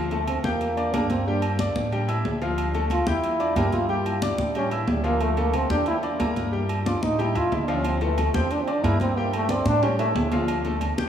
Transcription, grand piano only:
0.12 0.38 A3 medium
0.12 0.39 A4 medium
0.12 0.39 A5 medium
0.44 0.71 G4 medium
0.44 0.71 G5 medium
0.44 0.71 G6 medium
0.77 0.90 D4 medium
0.77 0.90 D5 medium
0.77 0.91 D6 medium
0.94 1.21 A#3 medium
0.94 1.21 A#4 medium
0.94 1.21 A#5 medium
1.27 1.54 G3 medium
1.27 1.54 G4 medium
1.27 1.54 G5 medium
1.60 1.86 D4 medium
1.60 1.87 D5 medium
1.60 1.87 D6 medium
1.92 2.06 G3 medium
1.92 2.06 G4 medium
1.92 2.06 G5 medium
2.08 2.35 E4 medium
2.08 2.35 E5 medium
2.08 2.35 E6 medium
2.42 2.68 F3 medium
2.42 2.68 F4 medium
2.42 2.69 F5 medium
2.75 3.01 A3 medium
2.75 3.01 A4 medium
2.75 3.02 A5 medium
3.07 3.34 G4 medium
3.07 3.34 G5 medium
3.07 3.34 G6 medium
3.40 3.53 D4 medium
3.40 3.54 D5 medium
3.40 3.54 D6 medium
3.57 3.83 A#3 medium
3.57 3.84 A#4 medium
3.57 3.84 A#5 medium
3.89 4.16 G3 medium
3.89 4.16 G4 medium
3.89 4.17 G5 medium
4.22 4.49 D4 medium
4.22 4.49 D5 medium
4.22 4.50 D6 medium
4.56 4.69 G3 medium
4.56 4.69 G4 medium
4.56 4.69 G5 medium
4.72 4.99 E4 medium
4.72 4.99 E5 medium
4.72 4.99 E6 medium
5.04 5.31 F3 medium
5.04 5.31 F4 medium
5.04 5.31 F5 medium
5.37 5.64 A3 medium
5.37 5.65 A4 medium
5.37 5.65 A5 medium
5.70 5.97 G4 medium
5.70 5.97 G5 medium
5.70 5.97 G6 medium
6.03 6.17 D4 medium
6.03 6.17 D5 medium
6.03 6.17 D6 medium
6.19 6.46 A#3 medium
6.19 6.47 A#4 medium
6.19 6.47 A#5 medium
6.52 6.80 G3 medium
6.52 6.80 G4 medium
6.52 6.80 G5 medium
6.86 7.13 D4 medium
6.86 7.13 D5 medium
6.86 7.13 D6 medium
7.19 7.32 G3 medium
7.19 7.32 G4 medium
7.19 7.32 G5 medium
7.35 7.62 E4 medium
7.35 7.62 E5 medium
7.35 7.63 E6 medium
7.68 7.95 F3 medium
7.68 7.96 F4 medium
7.68 7.96 F5 medium
8.01 8.28 A3 medium
8.01 8.29 A4 medium
8.01 8.29 A5 medium
8.34 8.61 G4 medium
8.34 8.62 G5 medium
8.34 8.62 G6 medium
8.67 8.81 D4 medium
8.67 8.81 D5 medium
8.67 8.81 D6 medium
8.84 9.11 A#3 medium
8.84 9.11 A#4 medium
8.84 9.11 A#5 medium
9.17 9.44 G3 medium
9.17 9.44 G4 medium
9.17 9.44 G5 medium
9.50 9.77 D4 medium
9.50 9.77 D5 medium
9.50 9.77 D6 medium
9.83 9.96 G3 medium
9.83 9.96 G4 medium
9.83 9.96 G5 medium
10.00 10.27 E4 medium
10.00 10.27 E5 medium
10.00 10.27 E6 medium
10.33 10.59 F3 medium
10.33 10.60 F4 medium
10.33 10.60 F5 medium
10.65 10.92 A3 medium
10.65 10.92 A4 medium
10.65 10.93 A5 medium
10.98 11.08 G4 medium
10.98 11.08 G5 medium
10.98 11.08 G6 medium

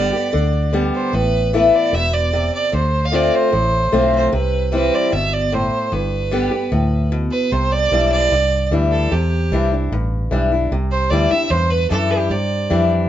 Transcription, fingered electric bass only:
0.00 0.11 G1 medium
0.34 0.90 D2 medium
1.13 1.70 A1 medium
1.93 2.49 E1 medium
2.73 3.29 D2 medium
3.53 3.87 A1 medium
3.93 4.27 B1 medium
4.33 4.89 C2 medium
5.13 5.69 G1 medium
5.92 6.48 G1 medium
6.72 7.28 D2 medium
7.52 7.91 C2 medium
7.92 8.31 B1 medium
8.32 8.71 C2 medium
8.71 9.10 D2 medium
9.12 9.50 E2 medium
9.52 9.90 C2 medium
9.92 10.30 A1 medium
10.32 10.70 B1 medium
10.72 11.10 C2 medium
11.11 11.30 D2 medium
11.50 11.89 E2 medium
11.91 12.30 F#2 medium
12.30 12.69 G2 medium
12.71 13.09 F2 medium

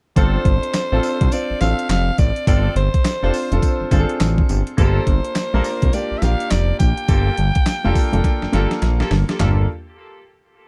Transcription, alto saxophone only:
0.17 1.34 C5 loud
1.33 1.60 D5 loud
1.61 1.88 F5 loud
1.90 2.20 F5 loud
2.18 2.47 D5 loud
2.48 2.74 D5 loud
2.77 3.88 C5 medium
4.79 5.95 C5 medium
5.94 6.19 D5 medium
6.18 6.24 E5 medium
6.22 6.52 F5 loud
6.51 6.79 D5 loud
6.79 8.78 G5 loud

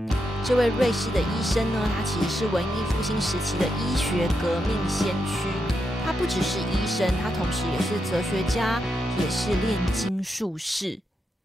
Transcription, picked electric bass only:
0.12 0.42 G1 medium
0.46 0.77 G1 medium
0.82 1.12 G1 medium
1.16 1.47 E2 medium
1.51 1.82 B1 medium
1.86 2.16 G1 medium
2.22 2.52 D2 medium
2.55 2.86 E1 medium
2.90 3.21 G1 medium
3.26 3.56 G1 medium
3.61 3.91 G1 medium
3.95 4.26 G1 medium
4.31 4.61 E2 medium
4.65 4.96 G1 medium
5.00 5.31 G1 medium
5.34 5.65 A1 medium
5.70 6.00 B1 medium
6.04 6.35 B1 medium
6.39 6.70 B1 medium
6.75 7.05 A2 medium
7.09 7.40 D#2 medium
7.44 7.75 B1 medium
7.80 8.10 F#2 medium
8.13 8.44 A1 medium
8.49 8.79 B1 medium
8.84 9.14 B1 medium
9.20 9.50 B1 medium
9.54 9.84 B1 medium
9.88 10.09 A2 medium

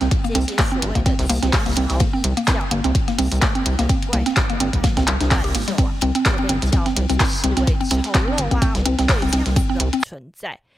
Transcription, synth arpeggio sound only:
0.01 0.04 C4 loud
0.24 0.26 A#3 loud
0.35 0.39 C4 loud
0.59 0.61 A#3 loud
0.72 0.75 C4 loud
0.95 0.97 A#3 loud
1.06 1.10 C4 loud
1.29 1.32 A#3 loud
1.42 1.45 C4 loud
1.66 1.68 A#3 loud
1.77 1.80 C4 loud
2.00 2.03 A#3 loud
2.13 2.16 C4 medium
2.37 2.39 A#3 loud
2.47 2.51 C4 loud
2.71 2.73 A#3 loud
2.84 2.87 C4 loud
3.08 3.10 A#3 loud
3.18 3.22 C4 loud
3.42 3.44 A#3 loud
3.55 3.58 C4 loud
3.79 3.81 A#3 loud
3.89 3.93 C4 loud
4.13 4.15 A#3 loud
4.26 4.29 C4 loud
4.50 4.52 A#3 loud
4.60 4.64 C4 loud
4.84 4.86 A#3 loud
4.97 5.00 C4 loud
5.21 5.25 D4 medium
5.31 5.35 C4 loud
5.44 5.49 G4 loud
5.55 5.58 A#3 medium
5.68 5.70 G3 loud
5.78 5.82 C4 loud
6.02 6.04 C4 loud
6.15 6.18 C4 loud
6.39 6.41 C4 loud
6.49 6.53 C4 loud
6.73 6.75 C4 loud
6.86 6.89 C4 loud
7.10 7.12 C4 loud
7.20 7.24 C4 loud
7.44 7.46 C4 loud
7.57 7.60 C4 loud
7.80 7.82 C4 loud
7.91 7.95 C4 loud
8.15 8.17 C4 loud
8.28 8.31 C4 loud
8.51 8.53 C4 loud
8.62 8.66 C4 loud
8.86 8.88 C4 loud
8.99 9.02 C4 loud
9.22 9.24 C4 loud
9.33 9.36 C4 loud
9.56 9.59 C4 loud
9.69 9.72 C4 loud
9.93 9.95 C4 loud

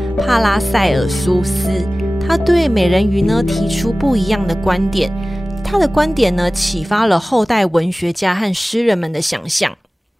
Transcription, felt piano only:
0.00 0.86 B1 medium
0.00 0.93 G3 soft
0.00 0.40 G4 soft
0.00 0.93 B4 medium
0.18 0.85 D5 medium
0.18 0.75 E5 soft
0.52 0.89 G4 soft
0.89 3.16 C#2 soft
0.89 2.77 A4 medium
1.26 1.86 G3 soft
1.64 2.25 E5 soft
2.01 2.64 G4 soft
2.40 3.04 E5 soft
2.81 3.21 G4 soft
3.21 6.80 E2 soft
3.21 3.41 E4 soft
3.28 6.87 E3 soft
3.35 6.94 G3 soft
3.42 7.01 E4 soft
3.49 7.08 D5 soft
3.56 7.15 E5 soft

